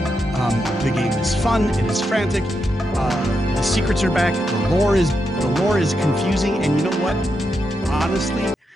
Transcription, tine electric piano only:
0, 0, Header, 1, 2, 480
1, 0, Start_track
1, 0, Tempo, 612245
1, 1107, Time_signature, 4, 2, 24, 8
1, 6695, End_track
2, 0, Start_track
2, 0, Title_t, "Tine electric piano"
2, 0, Program_c, 0, 4
2, 0, Control_c, 0, 64, 127
2, 0, Note_on_c, 0, 55, 74
2, 0, Note_on_c, 0, 62, 71
2, 0, Note_on_c, 0, 64, 70
2, 0, Note_on_c, 0, 65, 68
2, 0, Note_on_c, 0, 72, 102
2, 0, Note_on_c, 0, 76, 89
2, 474, Note_off_c, 0, 55, 0
2, 480, Note_off_c, 0, 62, 0
2, 487, Note_off_c, 0, 64, 0
2, 492, Note_on_c, 0, 55, 72
2, 496, Note_off_c, 0, 65, 0
2, 501, Note_off_c, 0, 76, 0
2, 507, Note_on_c, 0, 62, 69
2, 516, Note_on_c, 0, 64, 72
2, 536, Note_on_c, 0, 65, 71
2, 548, Note_off_c, 0, 72, 0
2, 548, Note_on_c, 0, 72, 84
2, 1066, Note_off_c, 0, 55, 0
2, 1075, Note_off_c, 0, 62, 0
2, 1075, Note_on_c, 0, 55, 94
2, 1080, Note_off_c, 0, 64, 0
2, 1090, Note_off_c, 0, 65, 0
2, 1090, Note_on_c, 0, 58, 87
2, 1096, Note_off_c, 0, 72, 0
2, 1103, Note_on_c, 0, 60, 88
2, 1115, Note_on_c, 0, 65, 90
2, 1117, Control_c, 0, 64, 0
2, 1129, Note_on_c, 0, 69, 105
2, 1254, Control_c, 0, 64, 127
2, 2265, Note_off_c, 0, 55, 0
2, 2272, Note_off_c, 0, 58, 0
2, 2279, Note_off_c, 0, 60, 0
2, 2285, Note_off_c, 0, 65, 0
2, 2291, Note_on_c, 0, 55, 96
2, 2292, Note_off_c, 0, 69, 0
2, 2299, Note_on_c, 0, 58, 93
2, 2302, Note_on_c, 0, 60, 90
2, 2309, Note_on_c, 0, 65, 95
2, 2319, Note_on_c, 0, 72, 106
2, 2753, Note_off_c, 0, 55, 0
2, 2756, Note_off_c, 0, 58, 0
2, 2758, Note_off_c, 0, 60, 0
2, 2762, Note_off_c, 0, 65, 0
2, 2767, Note_off_c, 0, 72, 0
2, 2773, Note_on_c, 0, 55, 85
2, 2778, Note_on_c, 0, 58, 78
2, 2785, Note_on_c, 0, 60, 81
2, 2793, Note_on_c, 0, 65, 83
2, 2800, Note_on_c, 0, 69, 105
2, 2987, Note_off_c, 0, 55, 0
2, 2996, Note_off_c, 0, 58, 0
2, 2996, Note_on_c, 0, 55, 77
2, 3000, Note_off_c, 0, 60, 0
2, 3004, Note_off_c, 0, 65, 0
2, 3007, Note_off_c, 0, 69, 0
2, 3014, Note_on_c, 0, 58, 67
2, 3028, Note_on_c, 0, 60, 69
2, 3039, Note_on_c, 0, 65, 73
2, 3053, Note_on_c, 0, 72, 90
2, 4190, Note_off_c, 0, 55, 0
2, 4199, Note_off_c, 0, 58, 0
2, 4206, Note_off_c, 0, 60, 0
2, 4211, Note_off_c, 0, 65, 0
2, 4213, Note_on_c, 0, 55, 90
2, 4218, Note_off_c, 0, 72, 0
2, 4222, Note_on_c, 0, 58, 79
2, 4225, Note_on_c, 0, 60, 83
2, 4231, Note_on_c, 0, 65, 83
2, 4237, Note_on_c, 0, 69, 98
2, 4674, Note_off_c, 0, 55, 0
2, 4678, Note_off_c, 0, 58, 0
2, 4680, Note_off_c, 0, 60, 0
2, 4683, Note_off_c, 0, 65, 0
2, 4686, Note_off_c, 0, 69, 0
2, 4697, Note_on_c, 0, 55, 97
2, 4704, Note_on_c, 0, 58, 87
2, 4709, Note_on_c, 0, 60, 89
2, 4714, Note_on_c, 0, 65, 88
2, 4723, Note_on_c, 0, 69, 107
2, 4910, Note_off_c, 0, 55, 0
2, 4919, Note_off_c, 0, 58, 0
2, 4919, Note_on_c, 0, 55, 93
2, 4922, Note_off_c, 0, 60, 0
2, 4924, Note_off_c, 0, 65, 0
2, 4929, Note_off_c, 0, 69, 0
2, 4933, Note_on_c, 0, 57, 85
2, 4952, Note_on_c, 0, 60, 84
2, 4956, Control_c, 0, 64, 0
2, 4963, Note_on_c, 0, 64, 83
2, 4976, Note_on_c, 0, 69, 99
2, 5109, Control_c, 0, 64, 127
2, 6107, Note_off_c, 0, 55, 0
2, 6114, Note_off_c, 0, 57, 0
2, 6123, Note_off_c, 0, 60, 0
2, 6129, Note_off_c, 0, 64, 0
2, 6133, Note_on_c, 0, 55, 100
2, 6135, Note_off_c, 0, 69, 0
2, 6140, Note_on_c, 0, 57, 88
2, 6146, Note_on_c, 0, 60, 91
2, 6152, Note_on_c, 0, 64, 88
2, 6160, Note_on_c, 0, 74, 106
2, 6594, Note_off_c, 0, 55, 0
2, 6597, Note_off_c, 0, 57, 0
2, 6600, Note_off_c, 0, 60, 0
2, 6603, Note_off_c, 0, 64, 0
2, 6607, Note_off_c, 0, 74, 0
2, 6607, Note_on_c, 0, 55, 93
2, 6615, Note_on_c, 0, 57, 84
2, 6623, Note_on_c, 0, 60, 86
2, 6626, Note_on_c, 0, 64, 83
2, 6635, Note_on_c, 0, 69, 107
2, 6695, Note_off_c, 0, 55, 0
2, 6695, Note_off_c, 0, 57, 0
2, 6695, Note_off_c, 0, 60, 0
2, 6695, Note_off_c, 0, 64, 0
2, 6695, Note_off_c, 0, 69, 0
2, 6695, End_track
0, 0, End_of_file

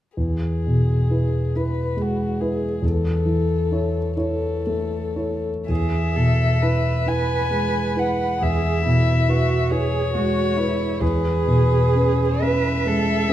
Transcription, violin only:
0, 0, Header, 1, 2, 480
1, 0, Start_track
1, 0, Key_signature, 4, "major"
1, 0, Tempo, 943396
1, 89, Time_signature, 12, 3, 24, 8
1, 567, Tempo, 865801
1, 2007, Tempo, 947867
1, 2487, Tempo, 1034483
1, 2967, Tempo, 925926
1, 3447, Tempo, 896861
1, 4407, Tempo, 865801
1, 5847, Tempo, 924499
1, 6807, Tempo, 854701
1, 7067, End_track
2, 0, Start_track
2, 0, Title_t, "Violin"
2, 0, Program_c, 0, 40
2, 92, Note_on_c, 0, 68, 37
2, 813, Note_on_c, 0, 71, 39
2, 822, Note_off_c, 0, 68, 0
2, 1066, Note_on_c, 0, 66, 42
2, 1074, Note_off_c, 0, 71, 0
2, 1285, Note_on_c, 0, 68, 43
2, 1294, Note_off_c, 0, 66, 0
2, 1533, Note_on_c, 0, 69, 48
2, 1542, Note_off_c, 0, 68, 0
2, 2246, Note_off_c, 0, 69, 0
2, 2249, Note_on_c, 0, 69, 50
2, 2856, Note_off_c, 0, 69, 0
2, 2974, Note_on_c, 0, 76, 63
2, 3696, Note_on_c, 0, 80, 59
2, 3704, Note_off_c, 0, 76, 0
2, 4179, Note_on_c, 0, 78, 49
2, 4187, Note_off_c, 0, 80, 0
2, 4415, Note_on_c, 0, 76, 61
2, 4423, Note_off_c, 0, 78, 0
2, 5123, Note_on_c, 0, 73, 69
2, 5131, Note_off_c, 0, 76, 0
2, 5849, Note_on_c, 0, 71, 61
2, 5857, Note_off_c, 0, 73, 0
2, 6575, Note_on_c, 0, 76, 83
2, 6583, Note_off_c, 0, 71, 0
2, 7067, Note_off_c, 0, 76, 0
2, 7067, End_track
0, 0, End_of_file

